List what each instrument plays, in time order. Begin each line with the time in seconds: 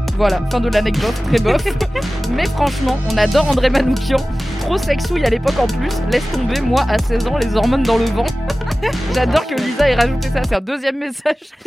Already playing: supersaw synth E4 E5 G5 D#6
0.08 wobble bass E1, kick, closed hi-hat
0.30 closed hi-hat
0.41 wobble bass F#1
0.51 cross-stick, closed hi-hat
0.73 cross-stick, open hi-hat
0.84 wobble bass E1
0.94 snare, closed hi-hat
1.06 wobble bass G1
1.16 closed hi-hat
1.37 wobble bass E1, closed hi-hat
1.59 kick, cross-stick, open hi-hat
1.70 cross-stick
1.81 kick, closed hi-hat
2.02 wobble bass F#1, snare, closed hi-hat
2.24 wobble bass E1, cross-stick, closed hi-hat
2.45 wobble bass G1, cross-stick, open hi-hat
2.67 snare, closed hi-hat, reverse cymbal
2.89 cross-stick, closed hi-hat
3.10 wobble bass E1, closed hi-hat
3.32 open hi-hat, high tom
3.43 mid tom
3.53 wobble bass E1, supersaw synth A5, kick, closed hi-hat
3.75 closed hi-hat
3.86 wobble bass F#1
3.97 cross-stick, closed hi-hat
4.18 cross-stick, open hi-hat
4.29 wobble bass E1
4.40 snare, closed hi-hat
4.51 wobble bass G1
4.61 closed hi-hat
4.83 wobble bass E1, closed hi-hat
5.04 kick, cross-stick, open hi-hat
5.16 cross-stick
5.26 kick, closed hi-hat
5.48 wobble bass F#1, snare, closed hi-hat
5.69 wobble bass E1, cross-stick, closed hi-hat
5.91 cross-stick, open hi-hat
6.12 snare, closed hi-hat
6.34 wobble bass E1, cross-stick, closed hi-hat
6.56 closed hi-hat
6.67 wobble bass B1
6.77 open hi-hat
6.99 wobble bass E1, kick, closed hi-hat
7.20 closed hi-hat
7.32 wobble bass F#1
7.42 cross-stick, closed hi-hat
7.63 cross-stick, open hi-hat
7.75 wobble bass E1
7.85 snare, closed hi-hat
7.96 wobble bass G1
8.07 closed hi-hat
8.28 wobble bass E1, closed hi-hat
8.50 kick, cross-stick, open hi-hat
8.61 cross-stick
8.71 kick, closed hi-hat
8.93 wobble bass F#1, snare, closed hi-hat
9.15 wobble bass B1, cross-stick, closed hi-hat
9.36 cross-stick, open hi-hat
9.58 snare, closed hi-hat
9.79 wobble bass E1, cross-stick, closed hi-hat
9.91 wobble bass E1
10.01 closed hi-hat
10.22 wobble bass E1, open hi-hat
10.44 wobble bass E1, supersaw synth B5, kick, closed hi-hat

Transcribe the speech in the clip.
Voilà, fin de l'anecdote, très bof. Mais franchement, on adore André Manoukian. Trop sexouille à l'époque en plus. Laisse tomber, moi, à 16 ans, les hormones dans le vent. J'adore que. Lisa ait rajouté ça. C'est un deuxième message.